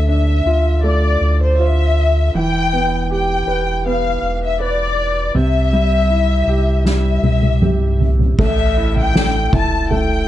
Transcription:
Already playing: sub bass D2, upright piano D3 A3
0.08 upright piano D4, violin section E5
0.46 sub bass D2, upright piano F4
0.83 upright piano A3, violin section D5
1.21 sub bass D2
1.43 violin section C5
1.59 upright piano F4, violin section E5
2.34 sub bass E1, upright piano E3, violin section G5
2.73 upright piano B3
3.11 upright piano G4, violin section G5
3.47 sub bass E1, upright piano B4
3.86 upright piano B3, violin section F5
4.22 sub bass E1
4.43 violin section E5
4.60 upright piano B4, violin section D5
5.34 sub bass C2, upright piano C3, violin section E5
5.73 upright piano G3
6.10 upright piano E4
6.47 sub bass C2, upright piano G4
6.85 upright piano G3, violin section E5, snare
7.23 sub bass C2, high tom
7.42 high tom
7.62 upright piano G4, mid tom
8.00 floor tom
8.19 floor tom
8.38 sub bass A1, upright piano A3, violin section E5, kick, floor tom, crash
8.77 upright piano E4
8.96 violin section G5, floor tom
9.16 upright piano A3, snare
9.53 sub bass E1, upright piano E4, violin section A5, kick, floor tom
9.91 upright piano A3, violin section G5, floor tom

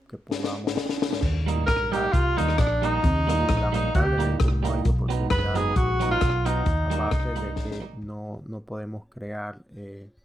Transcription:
0.31 snare
0.44 snare
0.67 snare
0.77 snare
0.89 snare
1.02 snare
1.13 snare
1.22 fingered electric bass D#2, kick, crash
1.46 clean electric guitar G3 A#3 D#4, closed hi-hat
1.67 fingered electric bass A#1, tenor saxophone A#4, kick, cross-stick, closed hi-hat
1.92 clean electric guitar G3 A#3 D#4, tenor saxophone G4, closed hi-hat
2.12 fingered electric bass C2, tenor saxophone F4, kick, closed hi-hat
2.37 fingered electric bass D#2, clean electric guitar G3 A#3 D#4, tenor saxophone D#4, closed hi-hat
2.48 cross-stick
2.58 fingered electric bass A#1, tenor saxophone D4, kick, cross-stick, closed hi-hat
2.82 clean electric guitar G3 A#3 D#4, tenor saxophone D#4, closed hi-hat
3.04 fingered electric bass D#2, kick, closed hi-hat
3.27 clean electric guitar G3 A#3 D#4, cross-stick, closed hi-hat
3.49 fingered electric bass A#1, kick, cross-stick, closed hi-hat
3.72 clean electric guitar G3 A#3 D#4, tenor saxophone D#4, closed hi-hat
3.95 fingered electric bass D2, tenor saxophone G4, kick, closed hi-hat
4.18 clean electric guitar G3 A#3 D#4, closed hi-hat
4.40 fingered electric bass C2, kick, cross-stick, closed hi-hat
4.63 clean electric guitar G3 A#3 D#4, closed hi-hat
4.85 fingered electric bass B1, kick, closed hi-hat
5.09 clean electric guitar F#3 B3 D#4, closed hi-hat
5.30 fingered electric bass F#1, tenor saxophone B4, kick, cross-stick, closed hi-hat
5.55 clean electric guitar F#3 B3 D#4, tenor saxophone G#4, closed hi-hat
5.76 fingered electric bass A#1, tenor saxophone F#4, kick, closed hi-hat
6.00 clean electric guitar F#3 B3 D#4, closed hi-hat
6.11 tenor saxophone F4
6.21 fingered electric bass B1, kick, cross-stick, closed hi-hat
6.45 clean electric guitar F#3 B3 D#4, tenor saxophone D#4, closed hi-hat
6.66 fingered electric bass D#2, kick, closed hi-hat
6.90 clean electric guitar G3 A#3 D#4, closed hi-hat
7.11 fingered electric bass C2, kick, cross-stick, closed hi-hat
7.36 clean electric guitar G3 A#3 D#4, closed hi-hat
7.56 fingered electric bass A#1, kick, snare
7.71 snare
7.80 clean electric guitar G3 A#3 D#4
8.02 fingered electric bass A#1, kick, mid tom
8.17 floor tom
8.26 clean electric guitar G3 A#3 D#4
8.32 snare

